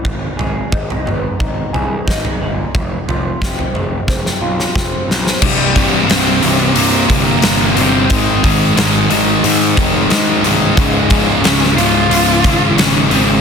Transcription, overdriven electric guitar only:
\new Staff \with { instrumentName = "Overdriven electric guitar" } { \clef bass \time 4/4 \key f \dorian \tempo 4 = 90 r1 | r1 | \key c \minor <c, g, c>8 <c, g, c>8 <c, g, c>8 <c, g, c>8 <c, g, c>8 <c, g, c>8 <c, g, c>8 <c, g, c>8 | <aes, ees aes>8 <aes, ees aes>8 <aes, ees aes>8 <aes, ees aes>8 <aes, ees aes>8 <aes, ees aes>8 <aes, ees aes>8 <aes, ees aes>8 |
<des, aes, des>8 <des, aes, des>8 <des, aes, des>8 <des, aes, des>8 <des, aes, des>8 <des, aes, des>8 <des, aes, des>8 <des, aes, des>8 | }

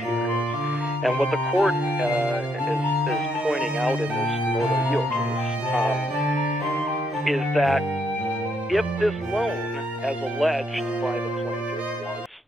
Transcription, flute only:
\new Staff \with { instrumentName = "Flute" } { \time 3/4 \key bes \major \tempo 4 = 118 bes''8 c'''8 d'''8 bes''8 c'''8 bes''8 | a''8 g''8 f''8 g''8 a''8 bes''8 | \key g \minor g''8 a''8 bes''8 g''8 a''8 g''8 | a''8 bes''8 c'''8 g''8 a''8 g''8 |
a''8 bes''8 c'''8 g''8 a''8 fis''8 | g''2~ g''8 r8 | \key bes \major bes'2 d''4 | c''2. | }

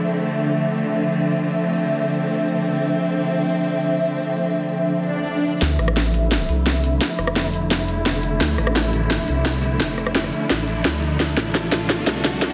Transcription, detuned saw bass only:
\new Staff \with { instrumentName = "Detuned saw bass" } { \clef bass \time 4/4 \key d \minor \tempo 4 = 172 r1 | r1 | r1 | r1 |
d,8 a,,4 a,,4 c,4. | r8 f,,2~ f,,8 f,,4 | d,8 a,,4 a,,4 c,4. | f,,4. r8 a,,4 d,4 |
d,8 a,,4 a,,4 c,4. | }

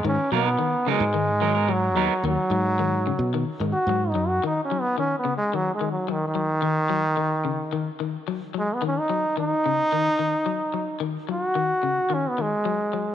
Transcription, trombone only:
\new Staff \with { instrumentName = "Trombone" } { \time 4/4 \key gis \minor \tempo 4 = 109 cis'8 b4 gis4. fis4 | fis2 \tuplet 3/2 { r4 fis'8~ fis'8 dis'8 fis'8 } | \tuplet 3/2 { dis'8 cis'8 b8 cis'8 b8 gis8 fis8 gis8 fis8 dis8 dis4~ } | dis2~ dis16 r4 r16 gis16 b16 |
cis'16 dis'8. dis'2. | r8 fis'4. cis'16 b16 gis4. | }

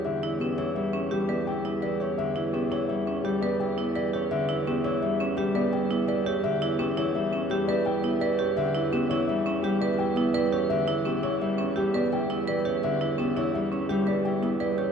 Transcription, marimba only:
\new Staff \with { instrumentName = "Marimba" } { \time 6/4 \key e \dorian \tempo 4 = 169 r8 e'8 cis'8 e'8 r8 cis'8 g'8 b'8 r8 e'8 b'8 g'8 | r8 e'8 cis'8 e'8 r8 cis'8 g'8 b'8 r8 e'8 b'8 g'8 | r8 e'8 cis'8 e'8 r8 cis'8 g'8 b'8 r8 e'8 b'8 g'8 | r8 e'8 cis'8 e'8 r8 cis'8 g'8 b'8 r8 e'8 b'8 g'8 |
r8 e'8 cis'8 e'8 r8 cis'8 g'8 b'8 r8 e'8 b'8 g'8 | r8 e'8 cis'8 e'8 r8 cis'8 g'8 b'8 r8 e'8 b'8 g'8 | r8 e'8 cis'8 e'8 r8 cis'8 g'8 b'8 r8 e'8 b'8 g'8 | }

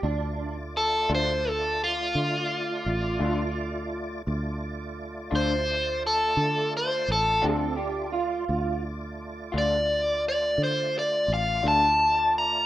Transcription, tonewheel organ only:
\new Staff \with { instrumentName = "Tonewheel organ" } { \time 12/8 \key d \minor \tempo 4. = 57 <a f' d''>1. | <a f' d''>1. | <a f' d''>1. | }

